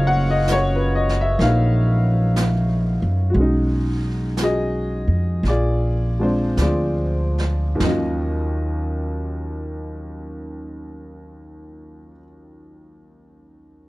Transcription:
Already playing: F#1 F#3 A#3 C#4 F4 F#4 G#4 A#4 B4 C#5 D#5 F5
0.07 F#5
0.30 D#5
0.48 snare, hi-hat pedal
0.52 C#5
0.76 B4
0.95 D#5
1.09 snare
1.21 E5
1.38 A#1 A#3 D#4 F5, brush sweep, snare
2.36 snare, hi-hat pedal
3.02 F#2
3.30 G#3 F#4
3.34 B1 C#4, brush sweep
3.41 D#4
4.37 snare, hi-hat pedal
4.42 F#4 G#4 D#5
5.08 F2
5.43 A#1, brush sweep, snare
5.48 F4 G#4 D5
6.19 F3 G#3 C4 D4 C5
6.57 D2 G#4 D5, snare, hi-hat pedal
6.62 F4
7.38 snare
7.75 D#2 D#3
7.80 D#2 F#3 D#5, snare, floor tom
7.84 C#4 F4

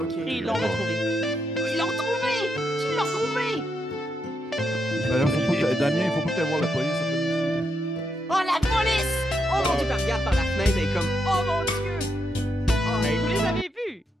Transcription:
Already playing: E3 D4 E4 B4
0.19 D4
0.52 A2 C5
0.86 E4
1.21 C4 D5
1.54 E4 C5
1.88 A4
2.22 C4
2.55 D3 A4
2.88 E4
3.05 F#4
3.21 C4
3.56 F#4
3.91 A4
4.24 C4
4.52 D5
4.57 A2 C5
4.91 E4
5.25 C4 D5
5.58 E4
5.92 A4
6.27 C4 C5
6.59 E3 D5
6.94 E4
7.27 D4
7.62 E4
7.96 B4
8.30 D4
8.63 C2 C3 G4 C5, kick, crash
8.97 C4, closed hi-hat
9.31 G4 E5, closed hi-hat
9.64 C2 C4 D5, cross-stick, closed hi-hat
9.98 D4, closed hi-hat
10.32 F1 C4 C5, kick, closed hi-hat
10.65 G1 G3 G4 B4, kick, closed hi-hat
11.01 B3, closed hi-hat
11.34 G4, closed hi-hat
11.67 G1 B3, cross-stick, closed hi-hat
12.00 D4, closed hi-hat
12.35 G1 B3, closed hi-hat
12.68 A1 B2 E3 A3 E4 A4 B4, kick, closed hi-hat
13.02 B3, closed hi-hat
13.35 A4, closed hi-hat
13.39 E5

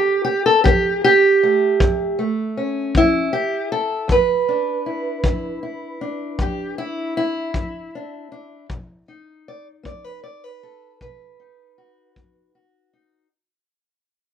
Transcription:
Already playing: A2 G4
0.25 G4
0.46 A4
0.64 E3 G4, kick
1.04 G4
1.43 A3
1.80 A2, kick
2.19 A3
2.57 C#4
2.95 E3 E4, kick
3.33 G4
3.72 A4
4.08 E2 B4, kick
4.49 D4
4.86 E4
5.24 E3 E4, kick
5.63 E4
6.01 D4
6.39 E2 G4, kick
6.78 E4
7.17 E4
7.54 E3, kick
7.95 D4
8.32 D4
8.69 B2, kick
9.08 D#4
9.48 D5
9.83 B3 D5, kick
10.04 B4
10.24 D5
10.44 B4
10.63 A4
11.01 B2 B4, kick
11.40 D#4
11.78 F#4
12.16 B3, kick
12.55 F#4
12.93 D#4

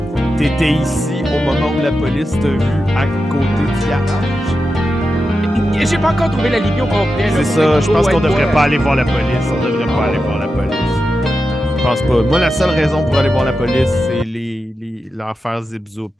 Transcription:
Already playing: F3 C4 D#4 F4 G#4 C5 G#5
0.13 C2 C3 F3 A#3 D4 D#4 A#4
0.42 C2 C3 C4 D#4
0.68 C2 A#3
0.81 F3 D4 D#4 C5
0.96 C3 F3
1.23 D2 D4 D#4
1.35 F3 D#4 A#4 D5
1.50 D2 A#3 D#4
1.64 D#2
1.78 D#4
1.91 C2
2.05 A#1 G3 A#3
2.32 F1 F3 G#3
2.57 G1 G2 F3 A#3 D4 G4 F5 G5 A#5 D6
2.85 G1 A#3
2.97 F3 A#3 D4 G4
3.13 G2 F3
3.40 G1 G#3 D4
3.51 F3 A#3 D4 G4
3.67 A#1 G3 G#3
3.81 A#3
3.93 G1 C4
4.07 D4
4.21 A#3 C4
4.46 F1 F3 G#3 D#4 G4 F5 D#6
4.75 F1 F3 A#3 G4
5.01 F1 D#4
5.13 F3 G#3 D#4 F4
5.28 F2 G#3
5.56 G1 G4
5.68 F3 G3 D#4 A#4
5.82 G1 G3 D#4
6.09 G#1 G4
6.39 D4
6.63 G1 G#3
6.90 G#1 F3 G#3 C4 D#4 G#4 C5 C6 D#6
7.17 G#1 A#3 F4
7.30 F3 C4 D#4 G4
7.45 G#2 D#4
7.71 G#1 G#3 C5
7.84 F3 C4 D#4 A#4
7.98 C2 F4
8.25 G#1 A#3 C5
8.52 F4
8.78 C2 C3 F3 D4 D#4 A#4 D6
9.06 C2 C3 C4 G4
9.33 C2 D#4
9.45 F3 D4 D#4 G4
9.60 C3 A#3
9.87 D2 C4 G4
10.00 F3 D4 D#4 A#4
10.14 D2 D#4
10.27 D#2
10.41 G4
10.54 C2
10.69 D#4 A#4
10.82 A#1
10.95 G#1 A#3
11.09 A#1
11.21 C2 C3 G3 C4 D#4 A4
11.26 C5
11.30 A#4
11.50 A#3
11.63 D2
11.76 G3 C5
12.03 C2 G3 A#3 C4 D#4 F4
12.30 G3 D#5
12.57 D2 D#4 D#5
12.69 G3 C4 D#4 A#4
12.84 D#2 A#3
13.10 G1 G2 G3 D4 F4 A#4 D5
13.38 G1 G2 D4
13.66 A#3 C5
13.79 F1
13.92 F3
14.18 G3 D4

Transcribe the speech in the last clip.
T'étais ici au moment où la police t'a vu à côté du garage? J'ai pas encore trouvé l'alibi au complet. là, C'est ça, Nico je pense qu'on devrait pas aller voir la police. On devrait pas aller voir la police. Je pense pas. Moi, la seule raison pour aller voir la police, c'est les, les, leur faire zip-zoup,